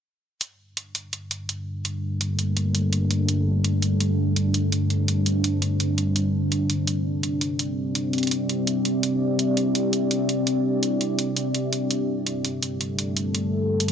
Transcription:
0.41 ambient pad G3, closed hi-hat
0.52 ambient pad D4
0.77 closed hi-hat
0.95 closed hi-hat
1.13 closed hi-hat
1.31 closed hi-hat
1.43 ambient pad A4
1.49 closed hi-hat
1.71 ambient pad A#4
1.85 closed hi-hat
2.21 closed hi-hat
2.39 closed hi-hat
2.57 closed hi-hat
2.75 closed hi-hat
2.93 closed hi-hat
3.11 closed hi-hat
3.29 closed hi-hat
3.64 closed hi-hat
3.82 closed hi-hat
4.00 closed hi-hat
4.36 closed hi-hat
4.42 ambient pad C5
4.54 closed hi-hat
4.72 closed hi-hat
4.90 closed hi-hat
5.08 closed hi-hat
5.26 closed hi-hat
5.44 closed hi-hat
5.62 closed hi-hat
5.80 closed hi-hat
5.98 closed hi-hat
6.16 ambient pad C4, closed hi-hat
6.52 closed hi-hat
6.68 ambient pad G4, closed hi-hat
6.78 ambient pad D5
6.87 closed hi-hat
7.23 closed hi-hat
7.37 ambient pad E5
7.41 closed hi-hat
7.59 closed hi-hat
7.95 closed hi-hat
8.13 closed hi-hat
8.18 closed hi-hat
8.23 closed hi-hat
8.27 closed hi-hat
8.31 closed hi-hat
8.49 closed hi-hat
8.67 closed hi-hat
8.85 closed hi-hat
9.03 closed hi-hat
9.39 closed hi-hat
9.57 closed hi-hat
9.75 closed hi-hat
9.93 closed hi-hat
10.11 closed hi-hat
10.29 closed hi-hat
10.47 closed hi-hat
10.83 closed hi-hat
11.01 closed hi-hat
11.19 closed hi-hat
11.37 closed hi-hat
11.55 closed hi-hat
11.73 closed hi-hat
11.91 ambient pad G3, closed hi-hat
12.05 ambient pad D4
12.27 closed hi-hat
12.41 ambient pad A4, closed hi-hat
12.63 closed hi-hat
12.81 closed hi-hat
12.93 ambient pad A#4
12.99 closed hi-hat
13.17 closed hi-hat
13.35 closed hi-hat
13.80 closed hi-hat

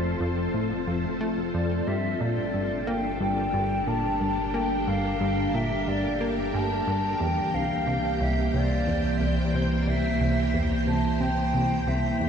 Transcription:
Already playing: sub bass F1, analog synth bass F2, string machine C4 F4 A4 C5, flute C5
0.20 analog synth bass F2
0.54 analog synth bass A2
0.87 analog synth bass F2
1.21 analog synth bass A3
1.54 analog synth bass F2, flute D5
1.87 sub bass G1, analog synth bass G2, flute E5
2.12 string machine G5
2.21 analog synth bass A#2, string machine D4, flute D5
2.54 analog synth bass G2
2.87 analog synth bass A#3, flute G5
2.94 string machine G4
3.20 analog synth bass G2, flute G5
3.32 string machine A#4
3.54 analog synth bass G2
3.87 analog synth bass A#2, flute A5
4.21 analog synth bass G2
4.54 analog synth bass A#3, flute G5
4.87 analog synth bass G2, flute F5
5.21 analog synth bass G2
5.54 analog synth bass A#2, flute E5
5.88 analog synth bass G2, flute D5
6.21 analog synth bass A#3
6.54 analog synth bass G2, flute A5
6.87 analog synth bass G2
7.20 sub bass C2, analog synth bass E2, string machine A#3, flute G5
7.27 string machine E3
7.54 analog synth bass C2, flute F5
7.87 analog synth bass C3
8.20 analog synth bass C2, flute E5
8.41 string machine C5
8.54 analog synth bass C2, flute D5
8.87 analog synth bass E2
9.18 analog synth bass C2, flute E5
9.27 flute D5
9.36 flute C5
9.45 flute D5
9.54 analog synth bass C3, flute C5
9.87 analog synth bass C2, flute E5
10.21 analog synth bass C2
10.54 analog synth bass E2
10.87 analog synth bass C2, flute A5
11.20 analog synth bass C3, flute G5
11.54 analog synth bass C2
11.87 analog synth bass C2, flute E5
12.20 analog synth bass E2

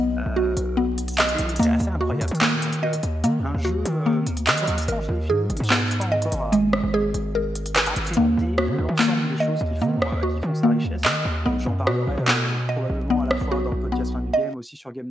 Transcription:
Already playing: 808-style bass B1, synth pluck B3 F#4 D#5
0.26 808-style bass B1
0.36 synth pluck F#4
0.57 808-style bass B1, closed hi-hat
0.77 synth pluck B3
0.98 closed hi-hat
1.08 closed hi-hat
1.18 synth pluck D#5, clap, closed hi-hat
1.29 closed hi-hat
1.39 808-style bass B1, closed hi-hat
1.49 closed hi-hat
1.56 808-style bass D#2, synth pluck A#3, closed hi-hat
1.63 closed hi-hat
1.80 808-style bass D#2
2.01 synth pluck F#4
2.11 808-style bass D#3
2.21 808-style bass D#2, closed hi-hat
2.28 808-style bass D#3, closed hi-hat
2.35 closed hi-hat
2.41 synth pluck A#3, clap
2.62 closed hi-hat
2.73 closed hi-hat
2.83 synth pluck D#5
2.93 closed hi-hat
3.03 808-style bass D#2, closed hi-hat
3.24 808-style bass D#3, synth pluck A#3, closed hi-hat
3.39 808-style bass D#2
3.55 808-style bass D#2
3.65 synth pluck F#4
3.85 808-style bass D#3, closed hi-hat
4.06 synth pluck A#3
4.26 808-style bass D2, closed hi-hat
4.37 closed hi-hat
4.47 808-style bass D#3, synth pluck D#5, clap, closed hi-hat
4.58 closed hi-hat
4.67 808-style bass D#2, closed hi-hat
4.78 closed hi-hat
4.88 808-style bass G#1, synth pluck A#4, closed hi-hat
5.09 808-style bass D#2
5.29 808-style bass G#2, synth pluck G#4
5.50 808-style bass G#1, closed hi-hat
5.57 808-style bass G#2, closed hi-hat
5.64 closed hi-hat
5.70 synth pluck B3, clap
5.91 closed hi-hat
6.01 closed hi-hat
6.12 synth pluck D#5
6.22 closed hi-hat
6.32 808-style bass G#1, closed hi-hat
6.52 synth pluck G#3, closed hi-hat
6.73 cross-stick
6.83 808-style bass G#1
6.94 synth pluck G#4
7.14 808-style bass G#1, closed hi-hat
7.35 synth pluck A#4
7.55 closed hi-hat
7.66 closed hi-hat
7.76 synth pluck B4, clap, closed hi-hat
7.86 closed hi-hat
7.96 808-style bass G#1, closed hi-hat
8.07 closed hi-hat
8.13 808-style bass D#2, synth pluck A#3, closed hi-hat
8.37 808-style bass D#2
8.58 synth pluck F#4, cross-stick
8.68 808-style bass D#3
8.78 808-style bass D#2
8.89 808-style bass D#3
8.99 synth pluck A#3, clap
9.40 synth pluck D#5
9.61 808-style bass D#2
9.81 808-style bass D#3, synth pluck A#3
9.97 808-style bass D#2
10.02 cross-stick
10.12 808-style bass D#2
10.23 synth pluck F#4
10.43 808-style bass D#3
10.63 synth pluck A#3
10.84 808-style bass D2
11.05 808-style bass D#3, synth pluck D#5, clap
11.25 808-style bass D#2
11.46 808-style bass B1, synth pluck B3
11.66 808-style bass F#2
11.87 808-style bass B2, synth pluck F#4, cross-stick
12.07 808-style bass B1
12.18 808-style bass B2
12.28 synth pluck B3, clap
12.69 synth pluck D#5
12.90 808-style bass B1
13.10 synth pluck B3
13.31 cross-stick
13.41 808-style bass B1
13.52 synth pluck F#4
13.72 808-style bass B1
13.92 synth pluck B3
14.34 synth pluck D#5

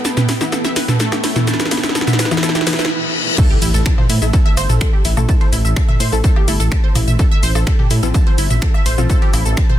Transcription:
Already playing: supersaw synth B3, string section E4 G4 B4 G5, riser
0.05 synth pluck A5, snare, shaker
0.17 synth pluck B4, snare, mid tom, shaker
0.29 detuned saw bass A2, synth pluck E4, snare, open hi-hat, shaker
0.41 detuned saw bass A1, synth stab E3 B3 E4, synth pluck E5, snare, shaker
0.52 synth pluck A4, snare, low woodblock, shaker
0.65 synth pluck E5, snare, shaker
0.76 detuned saw bass A2, synth pluck B4, snare, open hi-hat, shaker
0.88 detuned saw bass A1, synth pluck A4, snare, mid tom, shaker
1.00 supersaw synth A3, synth pluck A4, snare, shaker
1.12 synth pluck G4, snare, low woodblock, shaker
1.24 detuned saw bass A2, synth pluck E4, snare, open hi-hat, shaker
1.36 synth stab E3 B3 E4, synth pluck A4, snare, mid tom, shaker
1.47 synth pluck A5, snare, shaker
1.54 snare
1.60 synth pluck B4, snare, shaker
1.65 snare
1.71 detuned saw bass A1, supersaw synth B3, synth pluck E4, snare, open hi-hat, low woodblock, shaker
1.77 snare
1.83 detuned saw bass A1, synth pluck E5, snare, shaker
1.89 snare
1.95 synth pluck A4, snare, shaker
2.01 snare
2.07 synth pluck E5, snare, mid tom, shaker
2.13 snare
2.19 detuned saw bass A2, synth pluck B4, snare, open hi-hat, shaker
2.25 snare
2.31 synth stab E3 B3 E4, synth pluck A4, snare, low woodblock, shaker
2.37 snare
2.43 supersaw synth E4, synth pluck A4, snare, reverse cymbal, shaker
2.49 snare
2.55 synth pluck G4, snare, shaker
2.61 snare
2.67 synth stab E3 B3 E4, synth pluck B4, snare, open hi-hat, shaker
2.73 snare
2.79 synth pluck B4, snare, shaker
2.85 snare
3.38 synth pluck A4, kick, crash, ride, impact, low woodblock, shaker
3.50 synth pluck G4
3.62 detuned saw bass A1, synth pluck E4, open hi-hat, ride, shaker
3.74 detuned saw bass A1, synth pluck A4, snare, shaker
3.86 synth pluck A5, finger snap, kick, snare, ride, shaker
3.98 synth pluck C5, snare, mid tom, low woodblock
4.10 detuned saw bass A2, synth pluck E4, snare, open hi-hat, ride, shaker
4.22 detuned saw bass A1, synth stab A3 E4 A4, synth pluck E5, snare, shaker
4.33 synth pluck A4, kick, ride, shaker
4.46 synth pluck E5, ride
4.57 detuned saw bass G1, synth pluck C5, open hi-hat, ride, low woodblock, shaker
4.69 detuned saw bass A1, synth pluck A4, snare, mid tom, shaker
4.81 synth pluck A4, finger snap, kick, snare, ride, shaker
4.93 synth pluck G4
5.05 detuned saw bass A1, synth pluck E4, open hi-hat, ride, shaker
5.17 detuned saw bass A1, synth stab A3 E4 A4, synth pluck A4, mid tom, low woodblock, shaker
5.29 synth pluck A5, kick, ride, shaker
5.41 synth pluck C5, ride
5.52 detuned saw bass A1, synth pluck E4, open hi-hat, ride, shaker
5.65 detuned saw bass A1, synth pluck E5, shaker
5.76 synth pluck A4, finger snap, kick, snare, ride, low woodblock, shaker
5.88 synth pluck E5, snare, mid tom
6.00 detuned saw bass A2, synth pluck C5, open hi-hat, ride, shaker
6.12 detuned saw bass A1, synth stab A3 E4 A4, synth pluck A4, snare, shaker
6.24 synth pluck A4, kick, ride, shaker
6.36 synth pluck G4, low woodblock
6.48 detuned saw bass G1, synth stab A3 E4 A4, synth pluck E4, open hi-hat, ride, shaker
6.60 detuned saw bass A1, synth pluck A4, snare, shaker
6.72 synth pluck A5, finger snap, kick, snare, ride, shaker
6.84 synth pluck C5
6.95 detuned saw bass A1, synth pluck E4, mid tom, open hi-hat, ride, low woodblock, shaker
7.08 detuned saw bass A1, synth pluck E5, mid tom, shaker
7.19 synth pluck A4, kick, ride, shaker
7.31 synth pluck E5
7.43 detuned saw bass A1, synth pluck C5, open hi-hat, ride, shaker
7.55 detuned saw bass A1, synth pluck A4, snare, low woodblock, shaker
7.67 synth pluck A4, finger snap, kick, snare, ride, shaker
7.79 synth pluck G4, snare, mid tom
7.91 detuned saw bass A2, synth pluck E4, snare, open hi-hat, ride, shaker
8.03 detuned saw bass A1, synth stab F3 C4 F4, synth pluck A4, snare, shaker
8.14 synth pluck A5, kick, ride, low woodblock, shaker
8.27 synth pluck C5, ride
8.38 detuned saw bass G1, synth pluck E4, open hi-hat, ride, shaker
8.50 detuned saw bass A1, synth pluck E5, snare, mid tom, shaker
8.62 synth pluck A4, finger snap, kick, snare, ride, shaker
8.74 synth pluck E5, low woodblock
8.86 detuned saw bass A1, synth pluck C5, open hi-hat, ride, shaker
8.98 detuned saw bass A1, synth stab F3 C4 F4, synth pluck A4, mid tom, shaker
9.10 synth pluck A4, kick, ride, shaker
9.22 synth pluck G4, ride
9.33 detuned saw bass A1, synth pluck E4, open hi-hat, ride, low woodblock, shaker
9.46 detuned saw bass A1, synth pluck A4, shaker
9.57 synth pluck A5, finger snap, kick, snare, ride, shaker
9.69 synth pluck C5, snare, mid tom

